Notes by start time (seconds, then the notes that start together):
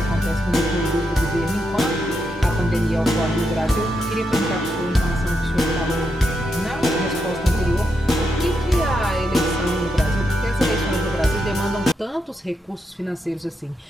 Already playing: G1 G2 G4 D5 A5 B5 G6
0.20 G3 F#6, closed hi-hat
0.53 D4 G6, snare, closed hi-hat
0.84 G4 E6, closed hi-hat
1.16 D4 F#6, kick, closed hi-hat
1.48 G3, closed hi-hat
1.78 D4 G6, snare, closed hi-hat
2.11 G4, closed hi-hat
2.42 A1 A2 C#4 A4 E5 A5 F#6, kick, closed hi-hat
2.74 A3, closed hi-hat
3.06 E4 E6, snare, closed hi-hat
3.37 A4, closed hi-hat
3.68 E4 D6, kick, closed hi-hat
3.99 A3 E6, closed hi-hat
4.32 E4 F#6, snare, closed hi-hat
4.62 A4, closed hi-hat
4.94 E1 E2 G4 B4 E5 B5 G6, kick, closed hi-hat
5.25 E3 F#6, closed hi-hat
5.57 B3, snare, closed hi-hat
5.89 E4 E6, closed hi-hat
6.21 B3 F#6, kick, closed hi-hat
6.52 E3, closed hi-hat
6.83 B3 G6, snare, closed hi-hat
7.15 E4, closed hi-hat
7.46 D1 D2 A4 D5 A5 F#6, kick, closed hi-hat
7.77 D3, closed hi-hat
8.09 B3 E6, snare, closed hi-hat
8.40 F#4, closed hi-hat
8.72 B3 D6, kick, closed hi-hat
9.03 D3 E6, closed hi-hat
9.35 B3 F#6, snare, closed hi-hat
9.67 F#4, closed hi-hat
9.97 G1 G2 G4 G6, kick, closed hi-hat
10.29 G3 F#6, closed hi-hat
10.60 D4 G6, snare, closed hi-hat
10.91 G4 E6, closed hi-hat
11.23 D4 F#6, kick, closed hi-hat
11.55 G3, closed hi-hat
11.86 D4 G6, snare, closed hi-hat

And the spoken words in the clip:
acontece no núcleo duro do governo enquanto a pandemia ocorre no Brasil. Eu queria perguntar para o senhor em relação ao que o senhor falou na resposta anterior, por que, que a eleição no Brasil, porque as eleições no Brasil demandam tantos recursos financeiros assim?